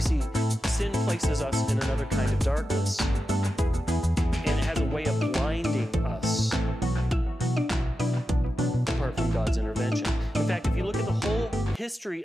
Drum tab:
HH |x-o-x-o-x-o-x-o-|x-o-x-o-x-o-x-o-|x-o-x-o-x-o-x-o-|x-o-x-o-x-o-x-o-|
SH |xxxxxxxxxxxxxxxx|xxxxxxxxxxxxxxxx|----------------|----------------|
CP |----x-------x---|----x-----------|----x-------x---|----x-------x---|
SD |----o-------o---|----o-------oooo|----o-------o---|----o-------o---|
BD |o---o---o---o---|o---o---o---o---|o---o---o---o---|o---o---o---o---|

HH |x-o-x-o-x-o-x-o-|
SH |----------------|
CP |----x-------x---|
SD |----o-------o---|
BD |o---o---o---o---|